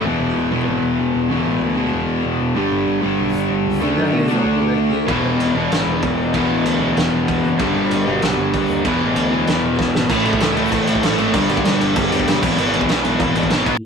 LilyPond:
<<
  \new Staff \with { instrumentName = "Overdriven electric guitar" } { \clef bass \time 4/4 \key e \mixolydian \tempo 4 = 191 <e, b, e>4. <e, b, e>2~ <e, b, e>8 | <e, b, e>4. <e, b, e>2~ <e, b, e>8 | <g, d g>4. <g, d g>2~ <g, d g>8 | <d a d'>4. <d a d'>2~ <d a d'>8 |
<e, b, e>4. <e, b, e>2~ <e, b, e>8 | <e, b, e>4. <e, b, e>2~ <e, b, e>8 | <g, d g>4. <g, d g>2~ <g, d g>8 | <e, b, e>4. <e, b, e>2~ <e, b, e>8 |
<a, e a>8 <a, e a>8 <a, e a>8 <a, e a>8 <a, e a>8 <a, e a>8 <a, e a>8 <a, e a>8 | <g, d g>8 <g, d g>8 <g, d g>8 <g, d g>8 <g, d g>8 <g, d g>8 <g, d g>8 <e, b, e>8 | <e, b, e>8 <e, b, e>8 <e, b, e>8 <e, b, e>8 <e, b, e>8 <e, b, e>8 <e, b, e>8 <b, fis b>8 | }
  \new Staff \with { instrumentName = "Overdriven electric guitar" } { \clef bass \time 4/4 \key e \mixolydian <e, b, e>4. <e, b, e>2~ <e, b, e>8 | <e, b, e>4. <e, b, e>2~ <e, b, e>8 | <g, d g>4. <g, d g>2~ <g, d g>8 | <d a d'>4. <d a d'>2~ <d a d'>8 |
<e, b, e>4. <e, b, e>2~ <e, b, e>8 | <e, b, e>4. <e, b, e>2~ <e, b, e>8 | <g, d g>4. <g, d g>2~ <g, d g>8 | <e, b, e>4. <e, b, e>2~ <e, b, e>8 |
<a, e a>8 <a, e a>8 <a, e a>8 <a, e a>8 <a, e a>8 <a, e a>8 <a, e a>8 <a, e a>8 | <g, d g>8 <g, d g>8 <g, d g>8 <g, d g>8 <g, d g>8 <g, d g>8 <g, d g>8 <e, b, e>8 | <e, b, e>8 <e, b, e>8 <e, b, e>8 <e, b, e>8 <e, b, e>8 <e, b, e>8 <e, b, e>8 <b, fis b>8 | }
  \new Staff \with { instrumentName = "Overdriven electric guitar" } { \clef bass \time 4/4 \key e \mixolydian r1 | r1 | r1 | r1 |
<e, b, e>1 | <e, b, e>1 | <g, d g>1 | <e, b, e>1 |
<a, e a>2.~ <a, e a>8 <a, e a>8 | <g, d g>2.~ <g, d g>8 <e, b, e>8~ | <e, b, e>2. <e, b, e>8 <b, fis b>8 | }
  \new Staff \with { instrumentName = "Picked electric bass" } { \clef bass \time 4/4 \key e \mixolydian e,,8 e,,8 e,,8 e,,8 gis,,8 e,,8 e,,8 e,,8 | e,,8 a,,8 d,4 e,,8 e,,8 e,,8 e,,8 | g,,8 g,,8 g,,8 g,,8 b,,8 g,,8 g,,8 cis,8 | d,8 fis,8 b,4 d,8 d,8 d,8 d,8 |
e,,8 e,,8 e,,8 e,,8 gis,,8 e,,8 e,,8 e,,8 | e,,8 a,,8 d,4 e,,8 e,,8 e,,8 fis,,8 | g,,8 g,,8 g,,8 g,,8 b,,8 g,,8 g,,8 dis,8 | e,,8 a,,8 d,4 e,,8 e,,8 e,,8 gis,,8 |
a,,4 cis,4 a,,8 a,,8 a,,8 gis,,8 | g,,8 g,,8 g,8 g,,8 g,,8 e,8 g,,8 gis,,8 | gis,,4 b,,4 gis,,8 gis,,8 gis,,8 b,,8 | }
  \new DrumStaff \with { instrumentName = "Drums" } \drummode { \time 4/4 r4 r4 r4 r4 | r4 r4 r4 r4 | r4 r4 r4 r4 | r4 r4 r4 r4 |
<cymc bd>4 cymc4 <cymc sn>4 <cymc bd>4 | <cymc bd>4 cymc4 <cymc sn>4 <cymc bd>4 | <cymc bd>4 cymc4 <cymc sn>4 <cymc bd>4 | <cymc bd>4 cymc4 <cymc sn>4 <bd sn>8 sn8 |
<cymc bd>8 cymc16 bd16 <cymc sn>8 cymc8 <cymc bd>8 cymc16 bd16 <cymc sn>8 cymc8 | <cymc bd>8 cymc16 bd16 <cymc sn>8 cymc8 <cymc bd>8 cymc16 bd16 <cymc sn>8 <cymc bd>8 | cymc8 cymc16 bd16 <cymc sn>8 cymc8 <cymc bd>8 cymc16 bd16 <cymc sn>8 <cymc bd>8 | }
>>